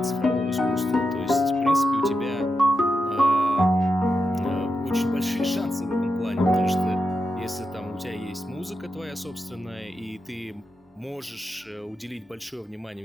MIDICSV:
0, 0, Header, 1, 3, 480
1, 0, Start_track
1, 0, Key_signature, 6, "major"
1, 0, Tempo, 721154
1, 863, Time_signature, 3, 2, 24, 8
1, 1347, Tempo, 756620
1, 1827, Tempo, 798935
1, 2307, Tempo, 855920
1, 2787, Tempo, 949367
1, 3267, Tempo, 1063830
1, 3747, Tempo, 1115242
1, 6350, End_track
2, 0, Start_track
2, 0, Title_t, "Celesta"
2, 0, Program_c, 0, 8
2, 0, Note_on_c, 0, 78, 62
2, 124, Note_off_c, 0, 78, 0
2, 865, Note_on_c, 0, 77, 70
2, 1088, Note_off_c, 0, 77, 0
2, 1108, Note_on_c, 0, 85, 75
2, 1333, Note_off_c, 0, 85, 0
2, 1351, Note_on_c, 0, 83, 67
2, 1710, Note_on_c, 0, 85, 79
2, 1717, Note_off_c, 0, 83, 0
2, 1764, Note_off_c, 0, 85, 0
2, 1833, Note_on_c, 0, 87, 86
2, 2074, Note_off_c, 0, 87, 0
2, 2074, Note_on_c, 0, 85, 89
2, 2312, Note_on_c, 0, 78, 69
2, 2319, Note_off_c, 0, 85, 0
2, 3484, Note_off_c, 0, 78, 0
2, 3753, Note_on_c, 0, 78, 67
2, 5444, Note_off_c, 0, 78, 0
2, 6350, End_track
3, 0, Start_track
3, 0, Title_t, "Felt piano"
3, 0, Program_c, 1, 0
3, 0, Control_c, 1, 64, 127
3, 0, Note_on_c, 1, 47, 54
3, 0, Note_on_c, 1, 54, 44
3, 0, Note_on_c, 1, 59, 46
3, 147, Note_off_c, 1, 59, 0
3, 157, Note_on_c, 1, 59, 51
3, 157, Note_on_c, 1, 75, 59
3, 374, Note_off_c, 1, 75, 0
3, 388, Note_on_c, 1, 78, 58
3, 391, Note_on_c, 1, 63, 46
3, 608, Note_off_c, 1, 78, 0
3, 613, Note_off_c, 1, 59, 0
3, 623, Note_on_c, 1, 59, 45
3, 624, Note_on_c, 1, 82, 58
3, 839, Note_off_c, 1, 54, 0
3, 841, Note_off_c, 1, 47, 0
3, 846, Note_off_c, 1, 82, 0
3, 851, Note_off_c, 1, 63, 0
3, 855, Note_off_c, 1, 59, 0
3, 859, Note_on_c, 1, 49, 56
3, 872, Control_c, 1, 64, 0
3, 1006, Control_c, 1, 64, 127
3, 1101, Note_on_c, 1, 61, 49
3, 1352, Note_on_c, 1, 56, 45
3, 1577, Note_off_c, 1, 61, 0
3, 1586, Note_on_c, 1, 61, 48
3, 1832, Note_on_c, 1, 65, 51
3, 2055, Note_off_c, 1, 61, 0
3, 2064, Note_on_c, 1, 61, 46
3, 2282, Note_off_c, 1, 49, 0
3, 2285, Note_off_c, 1, 56, 0
3, 2295, Note_off_c, 1, 65, 0
3, 2300, Note_off_c, 1, 61, 0
3, 2307, Note_on_c, 1, 42, 57
3, 2315, Control_c, 1, 64, 0
3, 2420, Control_c, 1, 64, 127
3, 2551, Note_on_c, 1, 58, 45
3, 2795, Note_on_c, 1, 49, 38
3, 3016, Note_off_c, 1, 58, 0
3, 3024, Note_on_c, 1, 58, 43
3, 3272, Note_on_c, 1, 61, 44
3, 3496, Note_off_c, 1, 58, 0
3, 3502, Note_on_c, 1, 58, 40
3, 3707, Note_off_c, 1, 42, 0
3, 3714, Note_on_c, 1, 42, 45
3, 3720, Note_off_c, 1, 49, 0
3, 3727, Note_on_c, 1, 49, 43
3, 3735, Note_off_c, 1, 58, 0
3, 3735, Note_off_c, 1, 61, 0
3, 3742, Note_on_c, 1, 58, 40
3, 3752, Control_c, 1, 64, 0
3, 3756, Note_on_c, 1, 61, 38
3, 3767, Note_on_c, 1, 66, 41
3, 3782, Note_on_c, 1, 73, 50
3, 3827, Control_c, 1, 64, 127
3, 5407, Note_off_c, 1, 42, 0
3, 5420, Note_off_c, 1, 49, 0
3, 5434, Note_off_c, 1, 58, 0
3, 5448, Note_off_c, 1, 61, 0
3, 5458, Note_off_c, 1, 66, 0
3, 5474, Note_off_c, 1, 73, 0
3, 6350, End_track
0, 0, End_of_file